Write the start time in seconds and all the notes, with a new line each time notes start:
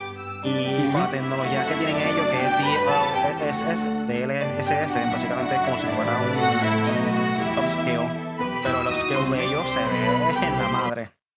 Already playing: G2 B3 G4 G5 D6
0.20 E6
0.44 G1 G3 D4 G4 D5
0.57 B3 G4
0.70 G3 D4 G4 G5
0.82 B3 G4
0.93 G3 D4 F#4 F#5
1.07 B3 G4
1.18 G3 D4 E4 E5
1.31 B3 G4
1.43 F#1 A3 D4 F#4 A4 F#5
1.56 C4 F#4
1.67 A3 D4 E4 E5
1.80 C4 F#4
1.91 A3 D4 F#4 D5
2.04 C4 F#4
2.16 A3 D4
2.28 C4 F#4
2.40 G1 B3 D4 G4 G5
2.64 A3 B4 B5
2.89 E2 G3 C4 G4 A4 A5
3.14 G4 G5
3.39 D2 A3 D4 F#4 A4 F#5
4.40 G1 B3 D4 G4 D5
4.65 G4 G5
4.90 B1 D4 F#4 F#5
5.14 E4 E5
5.39 F#1 A3 D4 F#4 F#5
5.64 E4 E5
5.89 A1 F#3 A3 D4 B4 D5
5.96 C5
6.03 D5
6.37 A1 A3 C4 F#4 A4 F#5
6.62 E4 E5
6.87 B1 A3 B3 D#4 F#4 D#5
7.11 F#4 F#5
7.37 E2 G3 B3 E4 G4 E5
7.88 G4
8.13 A4
8.39 B1 B3 G4 B4 B5
8.64 E2 E4 E5 E6
8.89 D#2 D#4 F#4 D#5 D#6
9.13 C2 C4 C5 C6
9.37 D2 D4 G4 D5 D6
9.62 C2 C4 C5 C6
9.86 B1 B3 A4 B4 B5
10.35 C2 C4 G4 G5
10.47 E4 C5
10.59 C4 G4 C5 C6
10.71 E4 C5
10.83 B1 B3 G4 B4 B5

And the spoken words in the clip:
Y con la tecnología que tienen ellos, que es DLSS, DLSS, básicamente es como si fuera un, upscale, pero el upscale de ellos se ve en la madre.